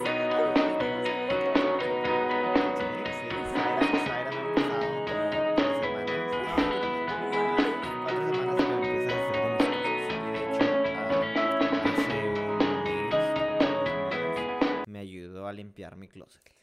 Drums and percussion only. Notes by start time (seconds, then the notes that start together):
0.05 ride
0.31 ride
0.56 snare, ride
0.80 kick, ride
1.06 ride
1.30 kick, ride
1.55 snare, ride
1.80 ride
2.05 kick, ride
2.31 ride
2.55 snare, ride
2.80 kick, ride
3.06 kick, ride
3.30 kick, ride
3.57 snare
3.81 snare
3.93 snare
4.06 kick, closed hi-hat
4.32 closed hi-hat
4.57 snare, closed hi-hat
4.81 kick, closed hi-hat
5.07 kick, closed hi-hat
5.32 kick, closed hi-hat
5.58 snare, closed hi-hat
5.83 kick, closed hi-hat
6.07 closed hi-hat
6.33 kick, closed hi-hat
6.58 snare, closed hi-hat
6.83 kick, closed hi-hat
7.08 kick, closed hi-hat
7.33 closed hi-hat
7.58 snare, closed hi-hat
7.83 kick, closed hi-hat
8.08 closed hi-hat
8.34 closed hi-hat
8.59 snare, closed hi-hat
8.84 kick, closed hi-hat
9.09 kick, closed hi-hat
9.34 kick, closed hi-hat
9.60 snare, closed hi-hat
9.85 closed hi-hat
10.10 kick, closed hi-hat
10.35 kick, closed hi-hat
10.61 snare, closed hi-hat
10.85 kick, closed hi-hat
11.10 kick, snare
11.36 snare
11.61 snare
11.73 snare
11.85 snare
11.98 snare
12.10 kick, closed hi-hat
12.35 closed hi-hat
12.60 snare, closed hi-hat
12.86 kick, closed hi-hat
13.11 kick, closed hi-hat
13.36 kick, closed hi-hat
13.60 snare, closed hi-hat
13.86 kick, closed hi-hat
14.11 closed hi-hat
14.36 kick, closed hi-hat
14.61 snare, closed hi-hat